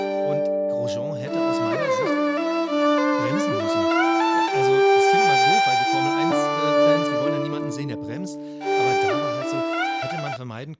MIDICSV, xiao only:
0, 0, Header, 1, 2, 480
1, 0, Start_track
1, 0, Tempo, 928793
1, 428, Time_signature, 2, 2, 24, 8
1, 1386, Tempo, 909091
1, 3306, Tempo, 923077
1, 5410, End_track
2, 0, Start_track
2, 0, Title_t, "Xiao"
2, 0, Program_c, 0, 77
2, 0, Note_on_c, 0, 67, 81
2, 191, Note_off_c, 0, 67, 0
2, 673, Note_on_c, 0, 64, 69
2, 906, Note_on_c, 0, 72, 78
2, 914, Note_off_c, 0, 64, 0
2, 1073, Note_on_c, 0, 62, 69
2, 1081, Note_off_c, 0, 72, 0
2, 1232, Note_on_c, 0, 64, 72
2, 1240, Note_off_c, 0, 62, 0
2, 1388, Note_off_c, 0, 64, 0
2, 1391, Note_on_c, 0, 62, 84
2, 1689, Note_off_c, 0, 62, 0
2, 1712, Note_on_c, 0, 62, 71
2, 1828, Note_on_c, 0, 67, 49
2, 1836, Note_off_c, 0, 62, 0
2, 1868, Note_on_c, 0, 64, 76
2, 1876, Note_off_c, 0, 67, 0
2, 2342, Note_off_c, 0, 64, 0
2, 2345, Note_on_c, 0, 67, 93
2, 2904, Note_off_c, 0, 67, 0
2, 3061, Note_on_c, 0, 64, 67
2, 3309, Note_on_c, 0, 62, 73
2, 3317, Note_off_c, 0, 64, 0
2, 3790, Note_on_c, 0, 64, 56
2, 3798, Note_off_c, 0, 62, 0
2, 4032, Note_off_c, 0, 64, 0
2, 4518, Note_on_c, 0, 67, 78
2, 4769, Note_on_c, 0, 62, 66
2, 4777, Note_off_c, 0, 67, 0
2, 4917, Note_off_c, 0, 62, 0
2, 4920, Note_on_c, 0, 64, 59
2, 5213, Note_off_c, 0, 64, 0
2, 5410, End_track
0, 0, End_of_file